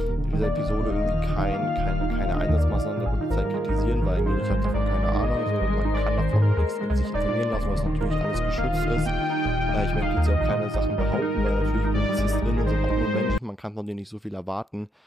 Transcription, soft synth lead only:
Already playing: A#4
0.42 D5
0.90 D#5
1.38 F5
2.34 D#5
2.58 D5
3.30 A#4
4.26 C5
4.74 D5
5.22 D#5
5.94 D5
6.18 C5
6.42 A#4
7.14 D5
8.10 D#5
8.58 F5
9.06 G5
10.02 F5
10.26 D#5
10.98 A#4
11.94 D5
12.66 C5

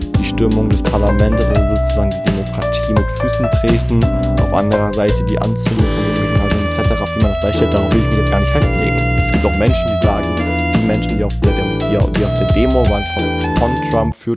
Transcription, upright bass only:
0.00 muted upright bass stroke
0.14 A1
0.70 muted upright bass stroke
0.85 B1
1.56 C2
2.11 muted upright bass stroke
2.26 A#1
2.97 A1
3.53 muted upright bass stroke
3.67 B1
4.39 G1
4.94 muted upright bass stroke
5.08 A#1
5.79 A1
6.50 E2
7.21 E2
7.91 C2
8.62 B1
9.32 D2
9.67 F2
10.04 E2
10.73 A#1
11.44 A1
12.14 B1
12.50 C2
12.86 E2
13.56 D2

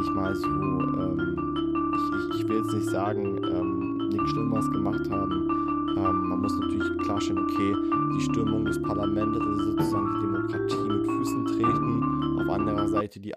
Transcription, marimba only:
0.07 D4
0.25 F4
0.44 D4
0.62 C4
0.80 D4
1.00 E4
1.19 F4
1.38 D4
1.56 E4
1.75 D4
1.93 D4
2.13 F4
2.31 E4
2.50 D4
2.68 E4
2.87 F4
3.06 G4
3.25 D4
3.43 E4
3.62 C#4
3.81 C#4
4.00 E4
4.18 D4
4.37 C4
4.56 D4
4.74 E4
4.93 F4
5.12 D4
5.31 E4
5.49 D4
5.68 D4
5.88 E4
6.05 D4
6.24 C4
6.44 D4
6.62 E4
6.80 F4
6.99 D4
7.17 E4
7.37 D4
7.56 D4
7.74 E4
7.92 D4
8.10 C4
8.29 D4
8.47 E4
8.66 F4
8.84 D4
9.03 E4
9.21 D4
9.41 D4
9.59 E4
9.78 E4
9.96 D4
10.15 E4
10.34 F4
10.53 G4
10.71 D4
10.90 E4
11.08 C#4
11.27 C#4
11.46 E4
11.64 D4
11.83 C4
12.02 D4
12.22 E4
12.39 F4
12.59 D4
12.78 E4
12.96 D4

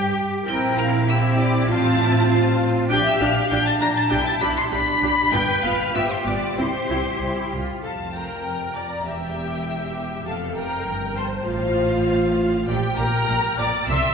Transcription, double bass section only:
Already playing: G2
0.48 A#1
1.69 A1
2.90 A#1
3.20 A#1
3.51 A#1
3.81 A#1
4.11 B1
4.42 B1
4.73 B1
5.03 B1
5.33 G1
5.63 G1
5.94 G1
6.26 G1
6.58 C2
6.90 C2
7.20 C2
7.53 C2
7.83 F1
9.06 E1
10.27 F1
10.87 G1
11.46 A1
12.68 A#1
12.98 A#1
13.28 A#1
13.58 A#1
13.88 C2

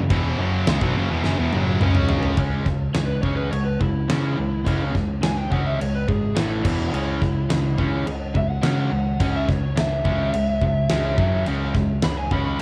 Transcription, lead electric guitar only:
2.94 C#5
3.06 B4
3.21 C#5
3.36 B4
3.50 C#5
3.65 B4
3.80 E4
5.23 G#5
5.37 G5
5.52 F#5
5.66 E5
5.79 C#5
5.95 B4
6.08 G#4
6.38 E4
8.37 E5
8.50 F#5
9.36 E5
9.49 C#5
9.79 E5
12.04 B5
12.18 G#5
12.32 B5
12.46 B5

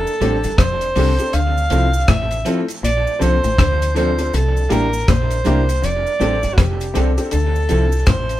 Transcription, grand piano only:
0.21 C4 D4 G4 A4
0.96 C4 D4 G4 A4
1.19 C4 D4 G4 A4
1.70 C4 E4 F4 A4
2.45 C4 E4 F4 A4
3.19 C4 D4 F4 A4
3.95 C4 D4 F4 A4
4.18 C4 D4 F4 A4
4.69 A#3 D4 E4 G4
5.45 A#3 D4 E4 G4
6.20 C4 D4 G4 A4
6.94 C4 D4 G4 A4
7.17 C4 D4 G4 A4
7.70 C4 E4 F4 A4

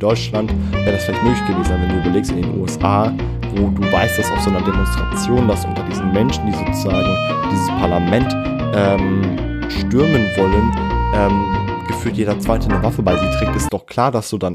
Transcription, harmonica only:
0.75 D5
1.13 A#4
1.28 G#4
1.52 G4
3.84 D5
4.24 A#4
4.38 G#4
4.62 F4
6.94 D#5
7.31 C#5
7.45 A#4
7.69 G4
10.03 D5
10.41 A#4
10.71 A4
10.78 A#4
13.10 D#5
13.49 C5
13.65 A4

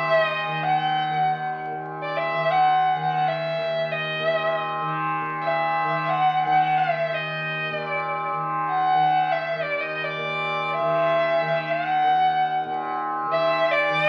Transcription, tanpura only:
Already playing: D#2 A#2 D#3
0.47 D#3
1.10 D#2
1.71 A#2
2.33 D#3
2.94 D#3
3.58 D#2
4.19 A#2
4.81 D#3
5.21 A#2
5.84 D#3
6.45 D#3
7.09 D#2
7.70 A#2
8.31 D#3
8.94 D#3
9.55 D#2
10.18 A#2
10.80 D#3
11.41 D#3
12.03 D#2
12.65 A#2
13.26 D#3
13.89 D#3

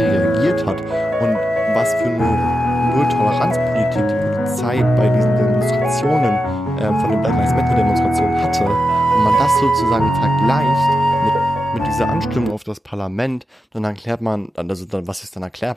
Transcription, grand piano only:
Already playing: A1 A2 E3
0.03 B3
0.25 E4
0.46 G#4
0.69 C#5
0.90 B4
1.12 C#5
1.35 B4
1.56 C#5
1.78 G#4
2.00 E4
2.20 E1 E2
2.43 B2
2.64 B3
2.86 E4
3.08 G#4
3.31 C#5
3.51 B4
3.74 E5
3.95 G#2
4.17 D#3
4.37 B3
4.58 F#4
4.77 B1 B2
4.98 F#3
5.19 A3
5.39 F#4
5.61 G#4
5.82 C#5
6.03 A4
6.23 C#5
6.44 F#2
6.66 C#3
6.87 A3
7.07 E4
7.27 E1 E2
7.49 B2
7.70 B3
7.94 E4
8.18 G#4
8.42 C#5
8.66 B4
8.89 E5
9.11 B4
9.33 C#5
9.55 G#4
9.78 E4
9.99 F#1 F#2
10.23 C#3
10.43 A#3
10.65 C#4
10.88 G#4
11.12 C#5
11.35 A#4
11.56 C#5
11.79 D2
12.01 A2
12.22 B3
12.46 E4

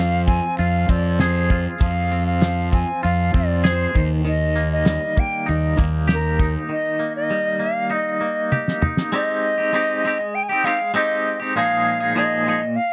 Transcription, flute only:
Already playing: F5
0.26 G#5
0.58 F5
0.90 D5
1.19 C5
1.82 F5
2.26 F5
2.74 G#5
3.04 F5
3.37 D5
3.67 C5
4.28 D#5
4.73 D#5
5.20 G5
5.49 D#5
6.13 A#4
6.72 D#5
7.16 D#5
7.63 F5
7.93 D#5
9.14 D#5
10.35 G5
10.43 G#5
10.49 G5
10.65 F5
10.96 D#5
11.56 F5
12.17 D#5
12.76 F5

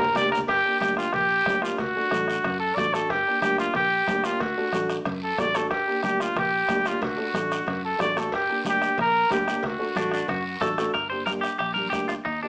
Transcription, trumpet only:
0.00 A#4
0.17 D5
0.32 A#4
0.48 G4
0.81 G4
0.98 F4
1.14 G4
1.62 F4
1.79 F#4
2.60 A4
2.76 D5
2.94 A4
3.11 G4
3.42 G4
3.59 F4
3.76 G4
4.24 F4
4.41 F#4
5.24 A4
5.40 D5
5.56 A4
5.70 G4
6.04 G4
6.21 F4
6.39 G4
6.88 F4
7.04 F#4
7.85 A4
8.01 D5
8.19 A4
8.35 G4
8.69 G4
9.01 A#4
9.33 G4
9.66 F#4

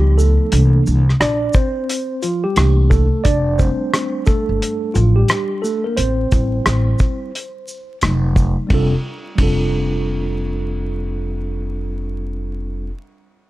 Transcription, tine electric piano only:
Already playing: F3 G3 B3 D#4 G4
0.18 A3 A4
0.52 E3 A#3 D4
1.20 D4 D5
1.55 C4 C5
2.23 F3 F4
2.44 G3 G4
2.56 E3 A3 A#3 D4
2.90 A3 A4
3.24 D4 D5
3.59 G3 A3 C4 D4 C5
4.26 A3 A4
4.94 F3 F4
5.16 G3 G4
5.62 A3 A4
5.84 A#3 A#4
5.97 C4 C5
6.31 G3 C4 E4
8.02 F#3 A3 D#4
8.67 G3 C4 D4
8.73 F4 A4
9.36 G3 C4 D4
9.41 F4 A4

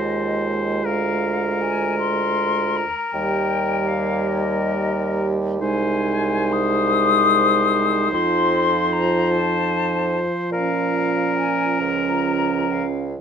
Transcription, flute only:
Already playing: D#5
0.84 F5
1.62 G#5
1.99 C6
2.77 A#5
3.13 G5
3.88 F5
4.27 D#5
5.60 G#5
6.53 D#6
8.13 C6
8.93 A#5
9.31 A5
10.51 F5
11.37 G#5
11.80 A#5
12.72 F5

